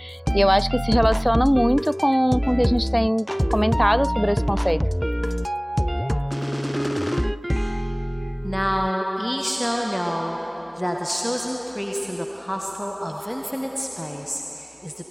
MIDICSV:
0, 0, Header, 1, 4, 480
1, 0, Start_track
1, 0, Key_signature, -4, "minor"
1, 0, Tempo, 431655
1, 300, Time_signature, 4, 2, 24, 8
1, 15829, End_track
2, 0, Start_track
2, 0, Title_t, "Clean electric guitar"
2, 0, Program_c, 0, 27
2, 299, Note_on_c, 0, 79, 112
2, 785, Note_on_c, 0, 77, 100
2, 1741, Note_on_c, 0, 67, 88
2, 2208, Note_off_c, 0, 79, 0
2, 2221, Note_off_c, 0, 67, 0
2, 2221, Note_on_c, 0, 79, 119
2, 2223, Note_off_c, 0, 77, 0
2, 2701, Note_on_c, 0, 76, 97
2, 3658, Note_on_c, 0, 67, 90
2, 4136, Note_off_c, 0, 79, 0
2, 4139, Note_off_c, 0, 67, 0
2, 4141, Note_off_c, 0, 76, 0
2, 4141, Note_on_c, 0, 82, 112
2, 4624, Note_on_c, 0, 77, 92
2, 5580, Note_on_c, 0, 70, 95
2, 6056, Note_off_c, 0, 82, 0
2, 6060, Note_off_c, 0, 70, 0
2, 6060, Note_on_c, 0, 80, 108
2, 6062, Note_off_c, 0, 77, 0
2, 6538, Note_on_c, 0, 77, 94
2, 7498, Note_on_c, 0, 68, 92
2, 7914, Note_on_c, 0, 65, 88
2, 7976, Note_off_c, 0, 68, 0
2, 7979, Note_off_c, 0, 77, 0
2, 7980, Note_off_c, 0, 80, 0
2, 7980, Note_on_c, 0, 67, 78
2, 8047, Note_on_c, 0, 68, 93
2, 8079, Note_off_c, 0, 65, 0
2, 8114, Note_off_c, 0, 67, 0
2, 8150, Note_off_c, 0, 68, 0
2, 8273, Note_on_c, 0, 65, 90
2, 8340, Note_on_c, 0, 67, 83
2, 8407, Note_on_c, 0, 68, 98
2, 13187, Note_off_c, 0, 65, 0
2, 13254, Note_off_c, 0, 67, 0
2, 13321, Note_off_c, 0, 68, 0
2, 15829, End_track
3, 0, Start_track
3, 0, Title_t, "808-style bass"
3, 0, Program_c, 1, 38
3, 300, Note_on_c, 1, 29, 109
3, 992, Note_off_c, 1, 29, 0
3, 1020, Note_on_c, 1, 29, 110
3, 1136, Note_off_c, 1, 29, 0
3, 1141, Note_on_c, 1, 29, 102
3, 1487, Note_off_c, 1, 29, 0
3, 1500, Note_on_c, 1, 29, 107
3, 1731, Note_off_c, 1, 29, 0
3, 1741, Note_on_c, 1, 29, 108
3, 1971, Note_off_c, 1, 29, 0
3, 2581, Note_on_c, 1, 34, 105
3, 2926, Note_off_c, 1, 34, 0
3, 2940, Note_on_c, 1, 36, 108
3, 3401, Note_off_c, 1, 36, 0
3, 3780, Note_on_c, 1, 36, 108
3, 4021, Note_on_c, 1, 40, 99
3, 4037, Note_off_c, 1, 36, 0
3, 4135, Note_off_c, 1, 40, 0
3, 4141, Note_on_c, 1, 34, 109
3, 4832, Note_off_c, 1, 34, 0
3, 4860, Note_on_c, 1, 34, 110
3, 4976, Note_off_c, 1, 34, 0
3, 4981, Note_on_c, 1, 34, 103
3, 5326, Note_off_c, 1, 34, 0
3, 5340, Note_on_c, 1, 41, 105
3, 5571, Note_off_c, 1, 41, 0
3, 5580, Note_on_c, 1, 34, 105
3, 6041, Note_off_c, 1, 34, 0
3, 6420, Note_on_c, 1, 37, 109
3, 6660, Note_on_c, 1, 49, 105
3, 6677, Note_off_c, 1, 37, 0
3, 6775, Note_off_c, 1, 49, 0
3, 6780, Note_on_c, 1, 49, 112
3, 7740, Note_on_c, 1, 41, 97
3, 7757, Note_off_c, 1, 49, 0
3, 7860, Note_on_c, 1, 49, 100
3, 7877, Note_off_c, 1, 41, 0
3, 7974, Note_off_c, 1, 49, 0
3, 7980, Note_on_c, 1, 29, 105
3, 8114, Note_off_c, 1, 29, 0
3, 8341, Note_on_c, 1, 29, 109
3, 9856, Note_off_c, 1, 29, 0
3, 15829, End_track
4, 0, Start_track
4, 0, Title_t, "Drums"
4, 300, Note_on_c, 9, 36, 118
4, 300, Note_on_c, 9, 42, 88
4, 412, Note_off_c, 9, 36, 0
4, 412, Note_off_c, 9, 42, 0
4, 658, Note_on_c, 9, 42, 92
4, 769, Note_off_c, 9, 42, 0
4, 1018, Note_on_c, 9, 42, 87
4, 1020, Note_on_c, 9, 36, 100
4, 1021, Note_on_c, 9, 37, 92
4, 1129, Note_off_c, 9, 42, 0
4, 1131, Note_off_c, 9, 36, 0
4, 1133, Note_off_c, 9, 37, 0
4, 1141, Note_on_c, 9, 36, 98
4, 1252, Note_off_c, 9, 36, 0
4, 1261, Note_on_c, 9, 39, 124
4, 1265, Note_on_c, 9, 42, 81
4, 1372, Note_off_c, 9, 39, 0
4, 1377, Note_off_c, 9, 42, 0
4, 1500, Note_on_c, 9, 36, 97
4, 1612, Note_off_c, 9, 36, 0
4, 1620, Note_on_c, 9, 42, 67
4, 1731, Note_off_c, 9, 42, 0
4, 1981, Note_on_c, 9, 37, 99
4, 1981, Note_on_c, 9, 42, 45
4, 2061, Note_off_c, 9, 42, 0
4, 2061, Note_on_c, 9, 42, 59
4, 2093, Note_off_c, 9, 37, 0
4, 2141, Note_off_c, 9, 42, 0
4, 2141, Note_on_c, 9, 42, 68
4, 2221, Note_off_c, 9, 42, 0
4, 2221, Note_on_c, 9, 42, 86
4, 2332, Note_off_c, 9, 42, 0
4, 2578, Note_on_c, 9, 42, 97
4, 2581, Note_on_c, 9, 36, 102
4, 2689, Note_off_c, 9, 42, 0
4, 2692, Note_off_c, 9, 36, 0
4, 2939, Note_on_c, 9, 42, 92
4, 2941, Note_on_c, 9, 36, 102
4, 2942, Note_on_c, 9, 37, 94
4, 3050, Note_off_c, 9, 42, 0
4, 3052, Note_off_c, 9, 36, 0
4, 3053, Note_off_c, 9, 37, 0
4, 3186, Note_on_c, 9, 42, 73
4, 3297, Note_off_c, 9, 42, 0
4, 3541, Note_on_c, 9, 42, 68
4, 3652, Note_off_c, 9, 42, 0
4, 3661, Note_on_c, 9, 39, 120
4, 3772, Note_off_c, 9, 39, 0
4, 3775, Note_on_c, 9, 42, 86
4, 3781, Note_on_c, 9, 36, 99
4, 3886, Note_off_c, 9, 42, 0
4, 3892, Note_off_c, 9, 36, 0
4, 3902, Note_on_c, 9, 37, 98
4, 3906, Note_on_c, 9, 42, 75
4, 4013, Note_off_c, 9, 37, 0
4, 4017, Note_off_c, 9, 42, 0
4, 4141, Note_on_c, 9, 36, 124
4, 4141, Note_on_c, 9, 42, 86
4, 4252, Note_off_c, 9, 36, 0
4, 4252, Note_off_c, 9, 42, 0
4, 4498, Note_on_c, 9, 42, 98
4, 4610, Note_off_c, 9, 42, 0
4, 4858, Note_on_c, 9, 42, 90
4, 4860, Note_on_c, 9, 36, 101
4, 4861, Note_on_c, 9, 37, 92
4, 4969, Note_off_c, 9, 42, 0
4, 4972, Note_off_c, 9, 36, 0
4, 4973, Note_off_c, 9, 37, 0
4, 4981, Note_on_c, 9, 36, 100
4, 5092, Note_off_c, 9, 36, 0
4, 5101, Note_on_c, 9, 39, 120
4, 5105, Note_on_c, 9, 42, 81
4, 5212, Note_off_c, 9, 39, 0
4, 5216, Note_off_c, 9, 42, 0
4, 5340, Note_on_c, 9, 36, 95
4, 5451, Note_off_c, 9, 36, 0
4, 5460, Note_on_c, 9, 42, 67
4, 5571, Note_off_c, 9, 42, 0
4, 5820, Note_on_c, 9, 42, 44
4, 5821, Note_on_c, 9, 37, 101
4, 5900, Note_off_c, 9, 42, 0
4, 5900, Note_on_c, 9, 42, 59
4, 5932, Note_off_c, 9, 37, 0
4, 5980, Note_off_c, 9, 42, 0
4, 5980, Note_on_c, 9, 42, 71
4, 6060, Note_off_c, 9, 42, 0
4, 6060, Note_on_c, 9, 42, 88
4, 6171, Note_off_c, 9, 42, 0
4, 6418, Note_on_c, 9, 42, 94
4, 6420, Note_on_c, 9, 36, 101
4, 6529, Note_off_c, 9, 42, 0
4, 6532, Note_off_c, 9, 36, 0
4, 6778, Note_on_c, 9, 42, 91
4, 6780, Note_on_c, 9, 36, 102
4, 6781, Note_on_c, 9, 37, 95
4, 6889, Note_off_c, 9, 42, 0
4, 6891, Note_off_c, 9, 36, 0
4, 6893, Note_off_c, 9, 37, 0
4, 7021, Note_on_c, 9, 38, 66
4, 7025, Note_on_c, 9, 42, 77
4, 7081, Note_off_c, 9, 38, 0
4, 7081, Note_on_c, 9, 38, 56
4, 7137, Note_off_c, 9, 42, 0
4, 7140, Note_off_c, 9, 38, 0
4, 7140, Note_on_c, 9, 38, 75
4, 7201, Note_off_c, 9, 38, 0
4, 7201, Note_on_c, 9, 38, 66
4, 7260, Note_off_c, 9, 38, 0
4, 7260, Note_on_c, 9, 38, 78
4, 7320, Note_off_c, 9, 38, 0
4, 7320, Note_on_c, 9, 38, 71
4, 7380, Note_off_c, 9, 38, 0
4, 7380, Note_on_c, 9, 38, 82
4, 7380, Note_on_c, 9, 42, 66
4, 7440, Note_off_c, 9, 38, 0
4, 7440, Note_on_c, 9, 38, 73
4, 7491, Note_off_c, 9, 42, 0
4, 7500, Note_off_c, 9, 38, 0
4, 7500, Note_on_c, 9, 38, 94
4, 7561, Note_off_c, 9, 38, 0
4, 7561, Note_on_c, 9, 38, 80
4, 7615, Note_on_c, 9, 42, 87
4, 7620, Note_off_c, 9, 38, 0
4, 7620, Note_on_c, 9, 38, 99
4, 7681, Note_off_c, 9, 38, 0
4, 7681, Note_on_c, 9, 38, 91
4, 7726, Note_off_c, 9, 42, 0
4, 7741, Note_off_c, 9, 38, 0
4, 7741, Note_on_c, 9, 38, 107
4, 7745, Note_on_c, 9, 42, 78
4, 7801, Note_off_c, 9, 38, 0
4, 7801, Note_on_c, 9, 38, 98
4, 7856, Note_off_c, 9, 42, 0
4, 7861, Note_off_c, 9, 38, 0
4, 7861, Note_on_c, 9, 38, 110
4, 7921, Note_off_c, 9, 38, 0
4, 7921, Note_on_c, 9, 38, 94
4, 7981, Note_off_c, 9, 38, 0
4, 7981, Note_on_c, 9, 36, 110
4, 7981, Note_on_c, 9, 38, 92
4, 8092, Note_off_c, 9, 36, 0
4, 8092, Note_off_c, 9, 38, 0
4, 8341, Note_on_c, 9, 36, 109
4, 8341, Note_on_c, 9, 49, 93
4, 8452, Note_off_c, 9, 36, 0
4, 8452, Note_off_c, 9, 49, 0
4, 15829, End_track
0, 0, End_of_file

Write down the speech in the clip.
E eu acho que se relaciona muito com, com o que a gente tem comentado sobre esse conceito. Now ye shall know that the chosen priest and apostle of infinite space is the